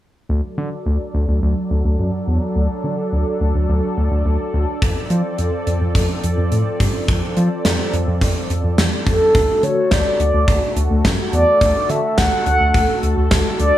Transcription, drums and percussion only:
4.82 kick loud
4.82 closed hi-hat medium
5.10 closed hi-hat medium
5.38 closed hi-hat medium
5.67 closed hi-hat medium
5.95 kick medium
5.95 closed hi-hat medium
6.24 closed hi-hat medium
6.52 closed hi-hat medium
6.80 kick medium
6.80 closed hi-hat medium
7.08 kick loud
7.08 closed hi-hat medium
7.37 closed hi-hat medium
7.65 snare loud
7.65 closed hi-hat medium
7.93 closed hi-hat medium
8.21 kick medium
8.21 closed hi-hat medium
8.50 closed hi-hat medium
8.78 snare loud
8.78 closed hi-hat medium
9.07 kick medium
9.07 closed hi-hat medium
9.35 kick loud
9.35 closed hi-hat medium
9.63 closed hi-hat medium
9.91 kick loud
9.91 snare loud
9.91 closed hi-hat medium
10.20 closed hi-hat medium
10.48 kick loud
10.48 closed hi-hat medium
10.77 closed hi-hat medium
11.05 kick loud
11.05 snare loud
11.05 closed hi-hat medium
11.33 closed hi-hat medium
11.61 kick loud
11.61 closed hi-hat medium
11.89 closed hi-hat medium
12.18 kick medium
12.18 snare loud
12.18 closed hi-hat medium
12.46 closed hi-hat medium
12.74 kick loud
12.74 closed hi-hat medium
13.03 closed hi-hat medium
13.31 kick loud
13.31 snare loud
13.31 closed hi-hat medium
13.59 closed hi-hat medium

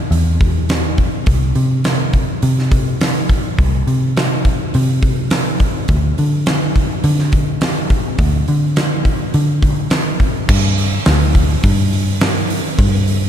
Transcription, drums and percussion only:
0.12 open hi-hat medium
0.41 kick medium
0.41 open hi-hat medium
0.69 snare loud
0.69 open hi-hat medium
0.98 kick medium
0.98 open hi-hat soft
1.26 kick loud
1.26 open hi-hat medium
1.55 open hi-hat medium
1.84 snare loud
1.84 open hi-hat medium
2.13 kick medium
2.13 open hi-hat medium
2.42 open hi-hat medium
2.59 snare soft
2.71 kick medium
2.71 open hi-hat medium
3.01 snare loud
3.01 open hi-hat medium
3.29 kick medium
3.29 open hi-hat medium
3.59 kick loud
3.59 open hi-hat medium
3.87 open hi-hat soft
4.17 snare loud
4.17 open hi-hat medium
4.45 kick medium
4.45 open hi-hat medium
4.74 open hi-hat medium
5.02 kick medium
5.02 open hi-hat medium
5.30 snare loud
5.30 open hi-hat medium
5.60 kick medium
5.60 open hi-hat medium
5.88 kick loud
5.88 open hi-hat medium
6.18 open hi-hat soft
6.46 snare loud
6.46 open hi-hat medium
6.76 kick medium
6.76 open hi-hat soft
7.04 open hi-hat medium
7.19 snare soft
7.32 kick medium
7.32 open hi-hat medium
7.61 snare loud
7.61 open hi-hat medium
7.90 kick medium
7.90 open hi-hat medium
8.18 kick loud
8.18 open hi-hat medium
8.48 open hi-hat soft
8.76 snare loud
8.76 open hi-hat medium
9.05 kick medium
9.05 open hi-hat medium
9.34 open hi-hat medium
9.63 kick medium
9.63 open hi-hat medium
9.90 snare loud
9.90 open hi-hat medium
10.20 kick medium
10.20 open hi-hat medium
10.49 kick loud
10.49 crash loud
10.78 open hi-hat medium
11.05 snare loud
11.05 open hi-hat medium
11.35 kick medium
11.35 open hi-hat medium
11.63 kick loud
11.63 open hi-hat medium
11.93 open hi-hat medium
12.21 snare loud
12.21 open hi-hat loud
12.50 open hi-hat medium
12.79 kick loud
12.79 open hi-hat medium
13.07 open hi-hat medium

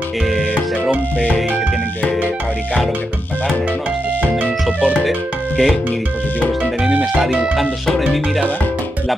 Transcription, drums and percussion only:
0.02 high timbale medium
0.02 short guiro medium
0.20 bombo low medium
0.20 high conga soft
0.20 high timbale medium
0.20 long guiro medium
0.39 high conga medium
0.57 bombo rim medium
0.57 high conga loud
0.57 high timbale medium
0.57 short guiro medium
0.75 high timbale medium
0.75 short guiro medium
0.94 high conga soft
0.94 high timbale medium
0.94 long guiro medium
1.12 high conga medium
1.30 bombo low medium
1.30 bombo rim medium
1.30 high conga medium
1.30 high timbale medium
1.30 low timbale medium
1.30 short guiro medium
1.49 high timbale medium
1.49 short guiro medium
1.66 bombo low medium
1.66 high conga soft
1.66 high timbale medium
1.66 long guiro medium
2.03 bombo rim medium
2.03 high conga loud
2.03 high timbale medium
2.03 short guiro medium
2.22 high timbale medium
2.22 short guiro medium
2.39 bombo rim medium
2.39 high conga soft
2.39 high timbale medium
2.39 long guiro medium
2.76 bombo low medium
2.76 bombo rim medium
2.76 high conga medium
2.76 low conga medium
2.76 high timbale medium
2.76 low timbale medium
2.76 short guiro medium
2.95 high timbale medium
2.95 short guiro medium
3.13 bombo low medium
3.13 high conga soft
3.13 high timbale medium
3.13 long guiro medium
3.31 high conga medium
3.49 bombo rim medium
3.49 high conga loud
3.49 high timbale medium
3.49 short guiro medium
3.68 high timbale medium
3.68 short guiro medium
3.86 bombo rim medium
3.86 high conga soft
3.86 high timbale medium
3.86 long guiro medium
4.23 bombo low medium
4.23 bombo rim medium
4.23 high conga medium
4.23 high timbale medium
4.23 low timbale medium
4.23 short guiro medium
4.41 high timbale medium
4.41 short guiro medium
4.59 bombo low medium
4.59 high conga soft
4.59 high timbale medium
4.59 long guiro medium
4.96 bombo rim medium
4.96 high conga loud
4.96 high timbale medium
4.96 short guiro medium
5.14 high timbale medium
5.14 short guiro medium
5.33 bombo rim medium
5.33 high conga soft
5.33 high timbale medium
5.33 long guiro medium
5.51 high conga medium
5.69 bombo low medium
5.69 bombo rim medium
5.69 high conga medium
5.69 low conga medium
5.69 high timbale medium
5.69 low timbale medium
5.69 short guiro medium
5.87 high timbale medium
5.87 short guiro medium
6.05 bombo low medium
6.05 high conga soft
6.05 high timbale medium
6.05 long guiro medium
6.24 high conga medium
6.42 bombo rim medium
6.42 high conga medium
6.42 high timbale medium
6.42 short guiro medium
6.60 high timbale medium
6.60 short guiro medium
6.78 high conga soft
6.78 high timbale medium
6.78 long guiro medium
7.14 bombo low medium
7.14 bombo rim medium
7.14 high conga medium
7.14 high timbale medium
7.14 low timbale medium
7.14 short guiro medium
7.33 high timbale medium
7.33 short guiro medium
7.51 bombo low medium
7.51 high conga soft
7.51 high timbale medium
7.51 long guiro medium
7.87 bombo rim medium
7.87 high conga loud
7.87 high timbale medium
7.87 short guiro medium
8.06 high conga loud
8.06 high timbale medium
8.06 short guiro medium
8.24 bombo rim medium
8.24 high timbale medium
8.24 long guiro medium
8.43 high timbale loud
8.61 bombo low medium
8.61 bombo rim medium
8.61 low conga medium
8.61 high timbale medium
8.61 short guiro medium
8.79 low conga medium
8.79 low timbale medium
8.79 short guiro medium
8.97 bombo low medium
8.97 cowbell loud
8.97 high conga soft
8.97 long guiro medium

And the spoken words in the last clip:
eh, se rompe y que tienen que fabricar o que reemplazar. No, no, no, lo estoy viendo en un soporte que mi dispositivo lo está entendiendo y me está dibujando sobre mi mirada la